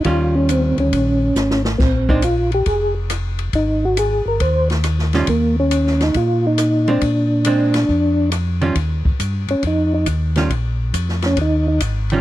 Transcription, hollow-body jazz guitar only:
X:1
M:4/4
L:1/8
Q:"Swing" 1/4=138
K:Ebmix
V:1 name="Hollow-body jazz guitar"
[E,G,DF]4- [E,G,DF] z3 | z [A,C=D] z6 | z6 z [E,G,DF] | z6 z [A,C=D] |
z2 [A,C=D] z4 [E,G,_DF] | z6 z [E,G,DF] | z6 z [E,G,DF] |]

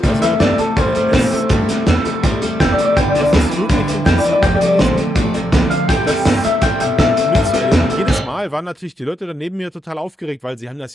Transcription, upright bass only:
X:1
M:4/4
L:1/8
Q:1/4=164
K:C
V:1 name="Upright bass" clef=bass
C,, E,, G,, z E,, G,, _B,, z | G,, z E,, z C,, E,, F,,, z | G,,, B,,, D,, z B,,, D,, F,, z | F,,, z A,,, z F,,, A,,, C,, z |
z E,, G,, z E,, G,, _B,, z | G,, z E,, z4 z |]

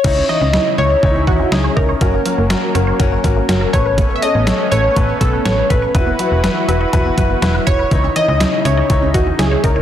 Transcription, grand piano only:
X:1
M:4/4
L:1/8
Q:1/4=122
K:C#m
V:1 name="Grand piano"
[DEc] [DEc] [DEc] [DEc] [DEc] [DEc] [DEc] [DEc] | [CF^A] [CFA] [CFA] [CFA] [CFA] [CFA] [CFA] [C=AB]- | [CAB] [CAc] [CAc] [CAB] [CAB] [CAB] [CAB] [CAB] | [EFB] [EFB] [EFB] [EFB] [EFB] [EFB] [EFB] [EFB] |
[DEc] [DEc] [DEc] [DEc] [DEc] [DEd] [DEc] [DEc] |]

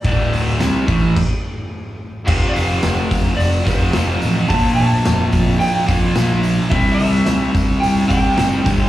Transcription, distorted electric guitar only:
X:1
M:4/4
L:1/8
Q:1/4=108
K:F
V:1 name="Distorted electric guitar" clef=bass
[D,,A,,D,]2 [C,G,C] [A,,E,A,] z4 | [F,,C,F,]4- [F,,C,F,] [F,,C,F,] [F,,C,F,]2 | [B,,F,B,]4- [B,,F,B,] [B,,F,B,] [B,,F,B,]2 | [C,G,C]4- [C,G,C] [C,G,C] [C,G,C] [G,,D,G,] |]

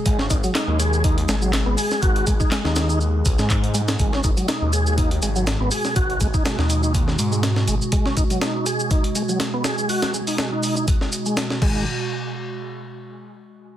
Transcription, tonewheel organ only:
X:1
M:4/4
L:1/16
Q:"Swing 16ths" 1/4=122
K:G#m
V:1 name="Tonewheel organ"
G, C D F, D2 G2 D z G, F, z B, G2 | F2 G, D G, D2 D z3 G, z2 G, z | G, C D F, D2 G2 D z G, F, z B, G2 | F2 G, D G, D2 D z3 G, z2 G, z |
G, C D F, D2 G2 D z G, F, z B, G2 | F2 G, D G, D2 D z3 G, z2 G,2 | z16 |]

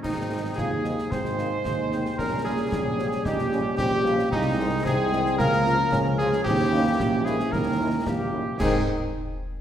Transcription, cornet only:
X:1
M:2/4
L:1/8
Q:1/4=112
K:Ab
V:1 name="Cornet"
E2 A2 | c4 | B A3 | G2 G2 |
E2 A2 | B3 A | G3 A | B z G2 |
A z3 |]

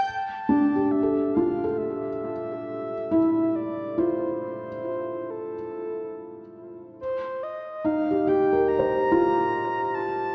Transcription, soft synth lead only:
X:1
M:4/4
L:1/8
Q:1/4=70
K:Dm
V:1 name="Soft synth lead"
a2 e f e4 | d c c2 A3 z | c _e f g b3 a |]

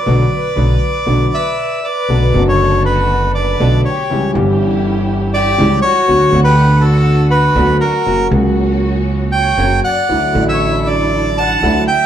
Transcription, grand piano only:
X:1
M:4/4
L:1/8
Q:1/4=120
K:Bm
V:1 name="Grand piano" clef=bass
[B,,D,F,] z [B,,D,F,] z [B,,D,F,] z3 | [B,,,B,,D,A,B,F] [F,,,F,,D,A,B,F]4- [F,,,F,,D,A,B,F] [B,,,B,,D,A,B,F] z | [C,,C,E,G,CG] [G,,,G,,E,G,CG]4- [G,,,G,,E,G,CG] [C,,C,E,G,CG] z | [D,,D,F,B,F] [D,,D,B,f]4- [D,,D,B,f] [D,,D,F,B,F] z |
[F,,C,F,^A,F] [C,,C,F,A,F]4- [C,,C,F,A,F] [F,,C,F,A,F] z | [D,,D,F,A,E] [A,,,A,,D,F,A,E]4- [A,,,A,,D,F,A,E] [D,,D,F,A,E] z |]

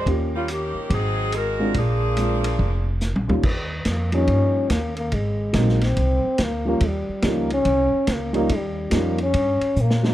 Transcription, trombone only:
X:1
M:4/4
L:1/8
Q:"Swing" 1/4=142
K:Eb
V:1 name="Trombone"
z8 | z8 | z2 B, _D3 B, B, | A,2 B, C3 B, B, |
G,2 B, _D3 B, B, | G,2 B, _D3 B, B, |]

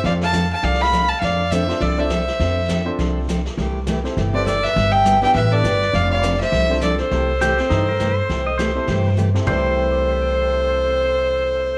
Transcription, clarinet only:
X:1
M:4/4
L:1/8
Q:"Swing" 1/4=204
K:C
V:1 name="Clarinet"
d f2 f d f2 f | d2 c2 A c3- | c3 z4 z | z4 z B A B- |
B e2 e B B3 | d d2 c3 A A- | A8- | A6 z2 |
A8- | A8 |]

